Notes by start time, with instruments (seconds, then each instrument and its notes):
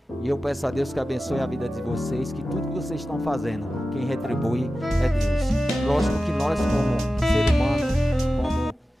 0.09 grand piano F2 F3 A3 E4 G4
0.68 grand piano F3 D4 E4
0.89 grand piano A4
1.00 grand piano C5
1.10 grand piano D5
1.19 grand piano E5
1.26 grand piano E2 E3 G3
1.30 grand piano D4 F#4
1.60 grand piano D5
1.68 grand piano C#5
1.76 grand piano B4
1.83 grand piano G4
1.88 grand piano D#2 D#3 G3
1.92 grand piano C#4 F4
2.45 grand piano D2 D3
2.50 grand piano F3 C4
2.56 grand piano E4
3.09 grand piano D3 E3 A3 D4
3.65 grand piano G2 D3
3.70 grand piano F3 A#3
3.77 grand piano A4
4.01 grand piano A#4
4.10 grand piano C5
4.16 grand piano D5
4.24 grand piano F5
4.29 grand piano F#2 C#3 E3 A#3 G#4
4.61 grand piano C5
4.75 grand piano A#4
4.81 tenor saxophone E4
4.90 upright bass F1, kick, open hi-hat
5.12 tenor saxophone D4
5.21 closed hi-hat
5.39 tenor saxophone C4, open hi-hat
5.49 upright bass C2, tenor saxophone D4, kick, open hi-hat
5.69 tenor saxophone C4, snare, ride
5.98 grand piano F#3 G#3 B3 D4, tenor saxophone G#3, snare
6.09 upright bass E2, kick, open hi-hat
6.40 closed hi-hat
6.57 upright bass D2, grand piano F#3 G#3 B3 D4, open hi-hat
6.69 upright bass B1, kick, open hi-hat
6.99 closed hi-hat
7.17 upright bass B1, open hi-hat
7.21 tenor saxophone E4
7.29 upright bass A1, kick, open hi-hat
7.47 tenor saxophone D4, kick, ride
7.78 muted upright bass stroke, open hi-hat
7.82 tenor saxophone C4
7.89 upright bass E1, kick, open hi-hat
7.95 tenor saxophone D4
8.12 tenor saxophone C4
8.19 closed hi-hat
8.37 upright bass D2
8.44 tenor saxophone D#4
8.49 upright bass D#2, kick, open hi-hat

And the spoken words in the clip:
E eu peço a Deus que abençoe a vida de vocês, que tudo que vocês estão fazendo, quem retribui é Deus. Lógico que nós, como ser humano, como